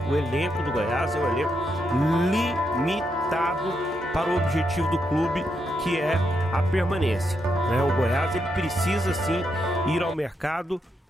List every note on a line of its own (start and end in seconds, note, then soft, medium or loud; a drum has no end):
0.00 0.50 D2 medium
0.00 1.00 A2 medium
0.00 1.50 D3 medium
0.00 1.60 D4 medium
0.00 0.87 F4 medium
0.00 0.54 A4 loud
0.00 0.42 B4 medium
0.10 tabla na medium
0.33 2.79 D5 medium
0.33 tabla na medium
0.33 tabla ge medium
0.42 0.65 B4 medium
0.51 2.51 D2 medium
0.55 0.75 A4 medium
0.55 tabla te medium
0.65 3.40 B4 medium
0.65 tabla ge medium
0.76 0.99 A4 loud
0.76 tabla na medium
0.76 tabla ge medium
0.88 1.10 F4 medium
0.99 3.00 A2 medium
0.99 2.77 A4 loud
0.99 tabla te medium
1.10 1.27 F4 medium
1.21 1.37 E4 medium
1.21 tabla tin medium
1.21 tabla ge medium
1.31 1.49 F4 medium
1.43 1.84 E4 medium
1.43 tabla na medium
1.50 2.01 D3 medium
1.67 2.01 D4 medium
1.67 tabla tin medium
1.67 tabla ge medium
1.78 1.97 F4 medium
1.91 2.18 E4 medium
1.91 tabla na medium
2.01 3.53 D3 medium
2.01 2.44 D4 medium
2.01 tabla ke medium
2.12 2.39 F4 medium
2.12 tabla na medium
2.12 tabla ge medium
2.33 2.55 E4 loud
2.33 tabla te medium
2.45 3.00 D4 medium
2.45 tabla ge medium
2.51 4.52 D2 medium
2.56 2.73 E4 loud
2.56 tabla na medium
2.67 3.18 F4 medium
2.78 3.70 A4 medium
2.78 tabla na medium
3.00 5.02 A2 medium
3.00 5.02 D4 loud
3.00 tabla tin medium
3.12 3.30 E4 medium
3.24 3.41 F4 medium
3.35 3.64 E4 medium
3.47 tabla tin medium
3.53 4.02 D3 medium
3.58 3.80 F4 loud
3.70 3.91 A4 medium
3.70 tabla na medium
3.80 4.29 F4 medium
3.92 4.13 A4 medium
3.92 tabla te medium
4.01 5.52 D3 medium
4.01 6.07 B4 loud
4.01 tabla te medium
4.14 6.08 A4 loud
4.14 tabla ke medium
4.23 6.71 D5 loud
4.23 4.35 E5 medium
4.27 tabla te medium
4.36 4.52 E5 loud
4.36 tabla na medium
4.36 tabla ge medium
4.46 4.85 F5 medium
4.52 6.51 D2 medium
4.79 5.23 E4 medium
4.79 tabla tin medium
4.79 tabla ge medium
5.02 7.02 A2 medium
5.02 8.75 D4 medium
5.23 5.50 E4 medium
5.23 tabla te medium
5.36 tabla te medium
5.44 5.72 F4 medium
5.44 tabla ke medium
5.52 6.01 D3 medium
5.58 tabla te medium
5.66 5.92 E4 medium
5.66 tabla te medium
5.80 tabla te medium
5.86 7.45 F4 medium
5.91 tabla ke medium
6.01 7.50 D3 medium
6.01 tabla te medium
6.07 7.79 A4 loud
6.07 7.89 B4 medium
6.13 tabla na loud
6.13 tabla ge loud
6.51 8.50 D2 medium
6.57 tabla tin medium
6.57 tabla ge medium
6.78 tabla na medium
6.90 tabla ke medium
7.01 8.99 A2 medium
7.01 tabla tin medium
7.01 tabla ge medium
7.23 tabla na medium
7.44 7.62 F4 medium
7.44 tabla na medium
7.44 tabla ge medium
7.50 8.01 D3 medium
7.56 7.74 E4 medium
7.66 8.18 F4 loud
7.66 tabla te medium
7.77 9.55 A4 medium
7.77 tabla ge medium
7.89 9.44 B4 loud
7.89 tabla na medium
7.89 tabla ge medium
8.01 9.49 D3 medium
8.01 8.34 D5 loud
8.12 8.29 E5 loud
8.23 8.51 F5 loud
8.32 8.67 D5 loud
8.32 tabla tin medium
8.32 tabla ge medium
8.45 8.61 E5 loud
8.50 10.15 D2 medium
8.55 8.84 F5 loud
8.55 tabla na medium
8.66 9.01 D5 loud
8.66 tabla ke medium
8.76 8.95 E5 loud
8.76 tabla tin medium
8.76 tabla ge medium
8.89 9.10 F5 loud
8.98 10.15 A2 medium
8.98 9.33 D5 loud
8.98 tabla na medium
9.09 9.28 F5 loud
9.09 tabla ke medium
9.19 9.71 E5 loud
9.19 tabla na medium
9.19 tabla ge medium
9.33 10.15 D5 loud
9.41 10.15 B4 loud
9.41 tabla te medium
9.49 9.98 D3 medium
9.49 tabla ge medium
9.55 10.15 A4 medium
9.63 9.81 F4 medium
9.63 tabla na medium
9.75 10.15 E4 medium
9.87 10.15 D4 medium
9.98 10.15 D3 medium
10.07 tabla tin medium